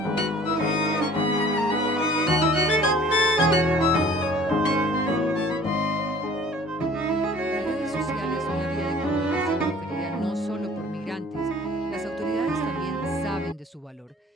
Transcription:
<<
  \new Staff \with { instrumentName = "Violin" } { \time 2/4 \key gis \minor \tempo 4 = 107 r16 fis'''8 e'''16 dis'''8. cis'''16 | b''8. ais''16 b''8 dis'''8 | \key cis \minor fis'''16 e'''16 fis'''16 a'''16 gis'''8 a'''8 | gis'''16 fis'''8 e'''16 dis'''8 r8 |
r16 cis'''8 bis''16 b''8 a''16 b''16 | bis''4 r4 | gis'2~ | gis'2 |
a'4 bes'4 | cis''4 bis'8 r8 | gis'2 | gis'4 gis'4 | }
  \new Staff \with { instrumentName = "Viola" } { \time 2/4 \key gis \minor b'4 ais'4 | gis'4 b'4 | \key cis \minor dis''4 bis'4 | cis''4 dis''8 cis''8 |
bis'4 cis''4 | dis''4 dis''8 cis''16 bis'16 | e''4 cis''4 | bis'4 cis''8 gis'8 |
b'4 bes'4 | gis'4. r8 | r4 cis''4 | bis'4 cis''8 gis'8 | }
  \new Staff \with { instrumentName = "Cello" } { \time 2/4 \key gis \minor r16 fis'8 e'16 dis'8. cis'16 | b8. ais16 b8 dis'8 | \key cis \minor fis'16 e'16 fis'16 a'16 gis'8 a'8 | gis'16 fis'8 e'16 dis'8 r8 |
r16 cis'8 bis16 b8 a16 b16 | bis4 r4 | e'16 dis'16 e'16 gis'16 fis'8 e'16 cis'16 | dis'16 cis'16 bis8 cis'4 |
d'8 fis'16 e'16 dis'8 des'8 | gis4. r8 | e'16 dis'16 e'8 fis'8 e'8 | dis'16 cis'16 bis8 cis'4 | }
  \new Staff \with { instrumentName = "Grand piano" } { \time 2/4 \key gis \minor <gis,, gis, b dis' gis'>4 <gis,, gis, cis' e' gis'>4 | <gis,, gis,>4 <b dis' gis'>4 | \key cis \minor <dis, dis>4 <bis fis' gis'>4 | <e,, e, cis' e' gis'>4 <fis,, fis, dis' a'>4 |
<gis,, gis, dis' gis'>4 <a,, a, cis' fis'>4 | <gis,, gis,>4 <gis dis' gis'>4 | cis,8 gis8 e'8 gis,8 | dis,8 <fis' gis'>8 e,8 <e' gis'>8 |
fis,8 <d' fis'>8 g,8 <e' bes'>8 | gis,8 <e' gis'>8 gis,8 <dis' gis'>8 | cis,8 gis8 e'8 gis,8 | dis,8 <fis' gis'>8 e,8 <e' gis'>8 | }
>>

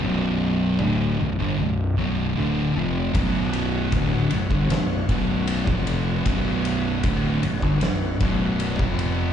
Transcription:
<<
  \new Staff \with { instrumentName = "Tonewheel organ" } { \time 4/4 \key b \minor \tempo 4 = 77 r1 | <b cis'' fis''>1~ | <b cis'' fis''>1 | }
  \new Staff \with { instrumentName = "Distorted electric guitar" } { \clef bass \time 4/4 \key b \minor <b,, fis, b,>4 <d, a, d>8 <b,, fis,>16 <g, d>16 <b,, fis,>8 <b,, fis, b,>8 <d, a, d>8 <eis, c eis>8 | <b,, fis, b,>4 <d, a, d>8 <b,, fis,>16 <g, d>16 <b,, fis,>8 <b,, fis, b,>8. <eis, c eis>8. | <b,, fis, b,>4 <d, a, d>8 <b,, fis,>16 <g, d>16 <b,, fis,>8 <b,, fis, b,>8. <eis, c eis>8. | }
  \new Staff \with { instrumentName = "Distorted electric guitar" } { \clef bass \time 4/4 \key b \minor <b,, fis, b,>4 <d, a, d>8 <b,, fis,>16 <g, d>16 <b,, fis,>8 <b,, fis, b,>8 <d, a, d>8 <eis, c eis>8 | <b,, fis, b,>4 <d, a, d>8 <b,, fis,>16 <g, d>16 <b,, fis,>8 <b,, fis, b,>8. <eis, c eis>8. | <b,, fis, b,>4 <d, a, d>8 <b,, fis,>16 <g, d>16 <b,, fis,>8 <b,, fis, b,>8. <eis, c eis>8. | }
  \new Staff \with { instrumentName = "Fingered electric bass" } { \clef bass \time 4/4 \key b \minor b,,,4 d,,8 b,,,16 g,,16 b,,,8 b,,,8 d,,8 eis,,8 | b,,,4 d,,8 b,,,16 g,,16 b,,,8 b,,,8. eis,,8. | b,,,4 d,,8 b,,,16 g,,16 b,,,8 b,,,8. eis,,8. | }
  \new DrumStaff \with { instrumentName = "Drums" } \drummode { \time 4/4 r4 r4 r4 r4 | <bd cymr>8 cymr8 <bd cymr>8 cymr16 bd16 <cymr sn>8 <bd cymr>8 cymr16 bd16 cymr8 | <bd cymr>8 cymr8 <bd cymr>8 cymr16 bd16 <cymr sn>8 <bd cymr>8 cymr16 bd16 cymr8 | }
>>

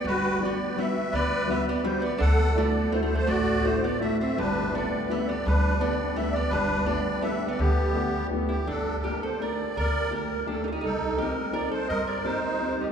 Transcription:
<<
  \new Staff \with { instrumentName = "Accordion" } { \time 3/4 \key g \major \tempo 4 = 167 << { b'4 d''4 e''4 | d''4 e''8 d''8 c''8 d''8 | fis''4 d''4 \tuplet 3/2 { c''8 c''8 c''8 } | d''4 c''8 d''8 e''8 e''8 |
b'4 d''4 e''8 d''8 | b'4 d''4 e''8 d''8 | b'4 d''4 e''8. d''16 | g'2 r8 g'8 |
\key g \minor a'4 bes'8 c''8 d''4 | d''4 bes'4 a'8 g'32 f'32 g'16 | a'4 bes'4 d''8 c''8 | ees''8 d''8 c''4. g'8 | } \\ { fis'4. r4. | b'4. r4. | a'4. r4. | fis'4. r4. |
d'4. r4. | d'4. r4. | d'4. r4. | b2 r4 |
d'4. r4. | bes'4. r4. | ees'4. r4. | bes'4 ees'4. r8 | } >> }
  \new Staff \with { instrumentName = "Upright piano" } { \time 3/4 \key g \major r4 <g b d' fis'>8 r8 <g b d' fis'>8 r8 | r4 <g b d' fis'>8 r8 <g b d' fis'>8 r8 | r4 <a d' e' fis'>8 r8 <a d' e' fis'>8 r8 | r4 <a d' e' fis'>8 r8 <a d' e' fis'>8 r8 |
r4 <a b d' g'>8 r8 <a b d' g'>8 r8 | r4 <a b d' g'>8 r8 <a b d' g'>8 r8 | r4 <a b d' g'>8 r8 <a b d' g'>8 r8 | r4 <a b d' g'>8 r8 <a b d' g'>8 r8 |
\key g \minor r4 <a bes d' g'>8 r8 <a bes d' g'>8 r8 | r4 <a bes d' g'>8 r8 <a bes d' g'>8 r8 | r4 <bes c' ees' g'>8 r8 <bes c' ees' g'>8 r8 | r4 <bes c' ees' g'>8 r8 <bes c' ees' g'>8 r8 | }
  \new Staff \with { instrumentName = "Hollow-body jazz guitar" } { \time 3/4 \key g \major g4 b4 b4 | b4 b8 b8 g8 b8 | d'4 a4 \tuplet 3/2 { a8 a8 a8 } | a4 a8 b8 a8 c'8 |
g4 b4 b8 b8 | g4 b4 b8 b8 | g4 b4 b8. b16 | d2 r8 e'8 |
\key g \minor d'4 g'8 a'8 bes'4 | bes'4 g'4 d'8 ees'32 d'32 ees'16 | ees'4 g'4 bes'8 a'8 | c''8 bes'8 g'4. ees'8 | }
  \new Staff \with { instrumentName = "Upright bass" } { \clef bass \time 3/4 \key g \major g,,2 r4 | d,2 r4 | d,2 r4 | a,,2 r4 |
g,,2 r4 | d,2 r4 | g,,2 r4 | d,2 r4 |
\key g \minor g,,2 r4 | d,2 r4 | c,2 r4 | g,2 r4 | }
>>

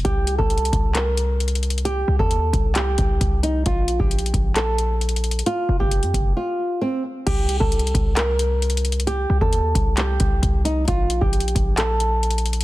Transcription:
<<
  \new Staff \with { instrumentName = "Nylon-string guitar" } { \time 4/4 \key c \dorian \tempo 4 = 133 g'8. a'4~ a'16 bes'2 | g'8. a'4~ a'16 g'4. ees'8 | f'8. g'4~ g'16 a'2 | f'8. g'4~ g'16 f'4 c'8 r8 |
g'8. a'4~ a'16 bes'2 | g'8. a'4~ a'16 g'4. ees'8 | f'8. g'4~ g'16 a'2 | }
  \new Staff \with { instrumentName = "808-style bass" } { \clef bass \time 4/4 \key c \dorian c,8. c,8. c,2~ c,8~ | c,8 c,16 ees,8. c,4 c,8 c,4 | bes,,8. bes,,8. bes,,2~ bes,,8 | r8 f,,16 f,,8 f,16 f,,8 r2 |
c,8. c,8. c,2~ c,8~ | c,8 c,16 ees,8. c,4 c,8 c,4 | bes,,8. bes,,8. bes,,2~ bes,,8 | }
  \new DrumStaff \with { instrumentName = "Drums" } \drummode { \time 4/4 <hh bd>8 hh16 bd16 \tuplet 3/2 { hh16 hh16 hh16 <hh bd>16 r16 r16 } <hc hh>8 hh8 \tuplet 3/2 { hh16 hh16 hh16 hh16 hh16 hh16 } | hh8. bd16 hh8 <hh bd>8 <hc hh>8 <hh bd>8 <hh bd>8 hh8 | <hh bd>8 hh16 bd16 \tuplet 3/2 { hh16 hh16 hh16 <hh bd>16 r16 r16 } <hc hh>8 hh8 \tuplet 3/2 { hh16 hh16 hh16 hh16 hh16 hh16 } | hh8. bd16 hh16 hh16 <hh bd>8 r4 r4 |
<cymc hh bd>8 hh16 bd16 \tuplet 3/2 { hh16 hh16 hh16 <hh bd>16 r16 r16 } <hc hh>8 hh8 \tuplet 3/2 { hh16 hh16 hh16 hh16 hh16 hh16 } | hh8. bd16 hh8 <hh bd>8 <hc hh>8 <hh bd>8 <hh bd>8 hh8 | <hh bd>8 hh16 bd16 \tuplet 3/2 { hh16 hh16 hh16 <hh bd>16 r16 r16 } <hc hh>8 hh8 \tuplet 3/2 { hh16 hh16 hh16 hh16 hh16 r16 } | }
>>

